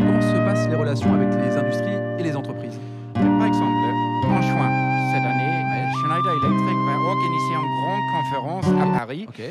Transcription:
Already playing: A#2 G3
0.01 D4 D#5
1.01 A#2 G3
1.08 D4 D5
3.15 A#2
3.19 G3 D4
3.26 A#5
4.22 C3 G3
4.29 D#4 G5
5.94 D6
6.42 C3 G3
6.49 D#4 C6
7.63 A#5
8.62 D3 F#3
8.69 D4 A5

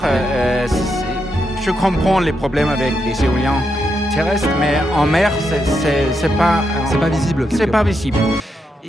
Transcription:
Already playing: D#1 F#4, impact
0.09 D#2 F#3 G#3 G#5, taiko low
0.40 D#2 D#4
0.71 D#2 D#3 F#3 A3 D#4 F#5, taiko
1.01 D#2 D#4
1.33 D#2 A3 A5, taiko low
1.95 D#2 D#3 F#3 A3 D#4, taiko
2.26 D#2 D#4, taiko low
2.57 D#2 A3 A5, taiko low
2.88 D#2 D#4
3.18 C#2 C#3 E3 G#3 C#4 D#4 G#4 G#5, taiko
3.50 C#2 E4
3.81 C#2 D#4, taiko low
4.42 C#2 C#3 E3 F#3 G#3 C#4 D#4 F#5, taiko
4.74 C#2 E4, taiko low
5.04 C#2 E3 E4 E5, taiko low
5.36 C#2 E4
5.65 C#2 C#3 D#3 G#3 C#4 D#4 D#5, taiko
5.98 C#2 D#4
6.27 C#2 G#3 D#4 G#5, taiko low
6.90 C#2 C#3 E3 G#3 C#4 D#4, taiko
7.21 C#2 E4, taiko low-mid
7.52 C#2 D#4, taiko high
7.83 C#2 E4, taiko low
8.13 A1 C#3 E3 A3 C#4 A4 C#6, taiko

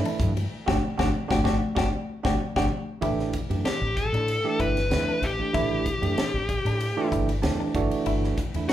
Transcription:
Already playing: E3 A3 D4 E4
0.05 D4, ride
0.20 G2, kick, hi-hat pedal, low conga
0.37 ride, high conga
0.66 G1 D4 F#4 G4, kick, snare, high conga
0.98 G1 D4 F#4 G4, kick, snare, high conga
1.28 G1 D4 F#4 G4, kick, snare, high conga
1.44 G1 D4 F#4 G4, kick, snare, high conga
1.75 G1 D4 F#4 G4, kick, snare, high conga
2.23 G1 D4 F#4 G4, kick, snare, high conga
2.56 G1 D4 F#4 G4, kick, snare, high conga
3.01 A1 E3 A3 D4 E4 G4, kick, ride
3.19 snare
3.33 kick, hi-hat pedal, ride
3.50 F#2 E3 A3 D4 G4, ride
3.65 D4 G4, muted fretless electric bass stroke, snare, ride
3.81 A1 D4 G4
3.96 A4, kick, hi-hat pedal, ride
4.13 A2 D4, ride
4.28 ride
4.44 E3 A3 D4 G4
4.60 G1 E4 B4, kick, hi-hat pedal, ride
4.77 snare, ride
4.90 E2 E3 A3 D4 E4, snare, ride
5.09 D4
5.22 A1 G4, hi-hat pedal, ride
5.39 E3 A3 D4 G4
5.53 A1 E3 A3 D4 E4, kick, ride
5.86 kick, hi-hat pedal, ride
6.02 F#2 E3 A3 D4 G4, ride
6.17 D4, muted fretless electric bass stroke, snare, ride
6.34 A1 D4 G4
6.49 kick, hi-hat pedal, ride
6.65 A2 D4, ride
6.80 ride
6.97 E3 A3 D4 G4
7.12 G1 E4, kick, hi-hat pedal, ride
7.29 ride
7.42 E2 E3 A3 D4 G4 A5, snare, ride
7.60 D4
7.75 G1 E3 A3 D4 F#4 D5, kick, hi-hat pedal, ride
7.91 ride
8.06 G1 E4, ride
8.24 snare
8.38 kick, hi-hat pedal, ride
8.54 E2 E3 A3 D4 E4, ride
8.69 D4 F#4, muted fretless electric bass stroke, snare, ride

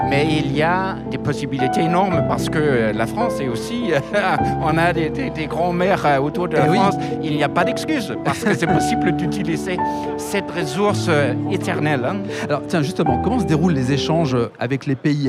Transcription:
0.00 C2 G5
0.29 E3
0.54 A3
0.80 E4
1.06 A3
1.34 A4
1.59 E4 F#5
1.88 A3
2.11 C2 E5
2.40 E3
2.67 A3
2.96 E4
3.21 A3 C5
3.52 A4
3.82 E4
4.11 A3
4.38 C#2 G5
4.68 E3
4.95 A#3
5.23 E4
5.51 A#3
5.79 A#4
6.08 E4
6.34 A#3
6.58 C#3 F#5
6.86 E3
7.10 A#3
7.36 E4
7.60 A#3 E5
7.88 A#4
8.15 E4
8.42 A#3
8.67 D2 F#5
8.97 D3
9.24 A3
9.53 F#4
9.78 D4 A5
10.06 A4
10.34 D4
10.61 F#4
10.89 A2
11.16 D3
11.46 A3
11.75 F#4
12.02 D4
12.29 A4
12.55 D4
12.83 F#4
13.06 E2 G5
13.34 G3
13.62 C4
13.90 G4
14.18 C4

